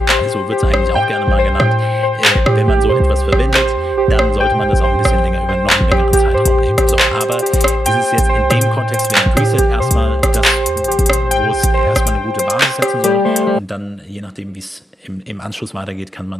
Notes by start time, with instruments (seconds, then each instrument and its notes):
Already playing: 808-style bass A1, synth keys G4
0.09 synth keys C5, clap
0.20 808-style bass A2
0.52 synth keys G4
0.63 808-style bass A1
0.73 synth keys C5, cross-stick
0.95 808-style bass A2, synth keys G5
1.28 808-style bass A1
1.39 synth keys C5
1.49 808-style bass C2
1.60 808-style bass A2, synth keys G5, cross-stick
2.03 synth keys C5
2.25 clap
2.35 808-style bass A1
2.46 808-style bass A2, synth keys G4, cross-stick
2.68 808-style bass A1, synth keys G4
2.89 808-style bass C3, synth keys C5
3.00 808-style bass C2
3.32 808-style bass A1, synth keys G4, cross-stick
3.54 synth keys C5, clap
3.76 808-style bass E2
3.92 808-style bass A1
3.97 synth keys G4
4.08 808-style bass A1
4.19 synth keys C5, cross-stick
4.40 synth keys G5
4.51 808-style bass C3
4.62 808-style bass A1
4.73 808-style bass A1
4.84 synth keys C5
4.95 808-style bass A2
5.05 808-style bass A1, synth keys G5, cross-stick
5.49 synth keys C5
5.70 clap
5.81 808-style bass A1
5.91 808-style bass A1, synth keys G4, cross-stick
6.13 808-style bass A1, synth keys G4, closed hi-hat
6.34 808-style bass A2, synth keys C5
6.45 808-style bass A1, closed hi-hat
6.67 808-style bass A2
6.78 808-style bass A1, synth keys G4, cross-stick, closed hi-hat
6.89 closed hi-hat
6.99 synth keys C5, clap
7.10 808-style bass A2
7.21 closed hi-hat
7.32 closed hi-hat
7.39 synth keys G4, closed hi-hat
7.46 closed hi-hat
7.53 808-style bass A1, closed hi-hat
7.61 synth keys C5, cross-stick, closed hi-hat
7.68 closed hi-hat
7.86 808-style bass A2, synth keys G5, closed hi-hat
8.18 808-style bass A1, closed hi-hat
8.29 synth keys C5
8.40 808-style bass C2
8.50 808-style bass A2, synth keys G5, cross-stick, closed hi-hat
8.61 closed hi-hat
8.94 synth keys C5, closed hi-hat
8.99 closed hi-hat
9.05 closed hi-hat
9.10 closed hi-hat
9.15 clap
9.26 808-style bass A1
9.37 808-style bass A2, synth keys G4, cross-stick, closed hi-hat
9.59 808-style bass A1, synth keys G4, closed hi-hat
9.80 808-style bass C3, synth keys C5
9.91 808-style bass C2, closed hi-hat
10.23 808-style bass A1, synth keys G4, cross-stick, closed hi-hat
10.34 closed hi-hat
10.45 synth keys C5, clap
10.66 808-style bass E2, closed hi-hat
10.77 closed hi-hat
10.83 808-style bass A1, closed hi-hat
10.88 synth keys G4, closed hi-hat
10.99 808-style bass A1, closed hi-hat
11.06 synth keys C5, cross-stick, closed hi-hat
11.13 closed hi-hat
11.31 synth keys G5, closed hi-hat
11.42 808-style bass C3
11.53 808-style bass A1
11.63 808-style bass A1, closed hi-hat
11.74 synth keys C5
11.85 808-style bass A2
11.96 808-style bass A1, synth keys G5, cross-stick, closed hi-hat
12.07 closed hi-hat
12.39 synth keys C5, closed hi-hat
12.50 closed hi-hat
12.61 clap
12.82 synth keys G4, cross-stick, closed hi-hat
13.04 clean electric guitar G3, synth keys G4, closed hi-hat
13.25 clean electric guitar A3, synth keys C5
13.36 closed hi-hat
13.47 clean electric guitar G3